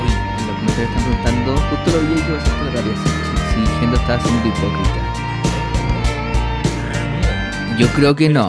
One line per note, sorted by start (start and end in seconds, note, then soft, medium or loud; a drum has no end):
0.00 0.68 D3 medium
0.00 0.36 F3 medium
0.00 0.67 A#3 medium
0.00 0.97 A#3 medium
0.00 1.27 D4 medium
0.00 1.28 D4 medium
0.00 0.72 G4 medium
0.07 0.59 G1 medium
0.07 1.57 G2 medium
0.07 1.58 G2 medium
0.07 0.38 F4 medium
0.07 1.63 A#4 medium
0.07 kick loud
0.07 closed hi-hat loud
0.37 1.88 D3 medium
0.37 1.85 F3 medium
0.37 0.68 G4 medium
0.37 closed hi-hat medium
0.68 0.94 G1 medium
0.68 2.18 F3 medium
0.68 1.26 A#3 medium
0.68 0.98 F4 medium
0.68 snare loud
0.68 closed hi-hat medium
0.97 1.24 G1 medium
0.97 1.56 D3 medium
0.97 1.87 A#3 medium
0.97 1.31 G4 medium
0.97 kick medium
0.97 closed hi-hat medium
1.12 kick medium
1.26 1.53 G1 medium
1.26 3.06 A#3 medium
1.26 2.15 D4 medium
1.26 1.58 A4 medium
1.26 kick loud
1.26 closed hi-hat medium
1.56 1.83 G1 medium
1.56 2.46 D3 medium
1.56 2.47 G4 medium
1.56 2.18 G4 medium
1.56 kick medium
1.56 closed hi-hat medium
1.61 1.90 D5 medium
1.86 2.14 G1 medium
1.86 2.47 F3 medium
1.86 3.37 A#3 medium
1.86 snare loud
1.86 closed hi-hat medium
1.93 2.52 F5 medium
2.16 2.44 D2 medium
2.16 2.46 D4 medium
2.16 2.47 D4 medium
2.16 2.48 C5 medium
2.16 closed hi-hat medium
2.45 2.98 D#2 medium
2.45 3.96 D#3 medium
2.45 3.35 D#3 medium
2.45 2.77 F4 medium
2.45 kick loud
2.45 closed hi-hat medium
2.52 3.40 D#5 medium
2.75 4.23 G3 medium
2.75 3.06 G3 medium
2.75 3.07 G4 medium
2.75 closed hi-hat medium
3.05 3.33 D#2 medium
3.05 4.56 G3 medium
3.05 3.67 A#3 medium
3.05 3.36 F4 medium
3.05 snare loud
3.05 closed hi-hat medium
3.36 3.62 D#2 medium
3.36 3.96 D#3 medium
3.36 4.27 A#3 medium
3.36 3.66 G4 medium
3.36 kick medium
3.36 closed hi-hat medium
3.40 3.51 D#5 medium
3.51 4.29 D5 medium
3.51 kick medium
3.66 3.92 D#2 medium
3.66 5.44 A#3 medium
3.66 4.56 D#4 medium
3.66 3.97 A4 medium
3.66 kick loud
3.66 closed hi-hat medium
3.95 4.22 D#2 medium
3.95 4.86 D#3 medium
3.95 4.56 G4 medium
3.95 4.87 G4 medium
3.95 kick medium
3.95 closed hi-hat medium
4.25 4.53 D#2 medium
4.25 4.85 G3 medium
4.25 5.77 A#3 medium
4.25 snare loud
4.25 closed hi-hat medium
4.29 4.89 C5 medium
4.55 4.82 D#2 medium
4.55 4.86 D#4 medium
4.55 4.86 C5 medium
4.55 closed hi-hat medium
4.84 5.37 A#1 medium
4.84 6.34 A#2 medium
4.84 6.35 A#2 medium
4.84 5.17 F4 medium
4.84 5.98 A#4 medium
4.84 kick loud
4.84 closed hi-hat medium
5.15 6.65 D3 medium
5.15 6.65 F3 medium
5.15 5.46 G4 medium
5.15 closed hi-hat medium
5.44 5.72 A#1 medium
5.44 7.28 F3 medium
5.44 6.04 A#3 medium
5.44 5.75 F4 medium
5.44 snare loud
5.44 closed hi-hat loud
5.74 6.00 A#1 medium
5.74 6.33 D3 medium
5.74 6.65 A#3 medium
5.74 6.05 G4 medium
5.74 kick medium
5.74 closed hi-hat medium
5.89 kick medium
5.98 6.61 A4 medium
6.04 6.30 A#1 medium
6.04 7.83 A#3 medium
6.04 6.94 D4 medium
6.04 6.34 A4 medium
6.04 kick medium
6.04 closed hi-hat medium
6.34 6.60 A#1 medium
6.34 7.24 D3 medium
6.34 6.94 G4 medium
6.34 8.10 A#4 medium
6.34 kick medium
6.34 closed hi-hat medium
6.64 6.90 A#1 medium
6.64 7.27 F3 medium
6.64 8.10 A#3 medium
6.64 snare loud
6.64 closed hi-hat medium
6.94 7.19 A#1 medium
6.94 8.10 D4 medium
6.94 8.10 A#4 medium
6.94 closed hi-hat medium
7.23 7.75 G1 medium
7.23 8.10 G2 medium
7.23 7.53 F4 medium
7.23 7.82 G5 loud
7.23 kick loud
7.23 closed hi-hat medium
7.52 8.10 D3 medium
7.52 8.10 F3 medium
7.52 7.83 G4 medium
7.52 closed hi-hat medium
7.82 8.08 G1 medium
7.82 8.10 F3 medium
7.82 8.10 A#3 medium
7.82 8.10 F4 medium
7.82 8.10 F5 medium
7.82 snare loud
7.82 closed hi-hat medium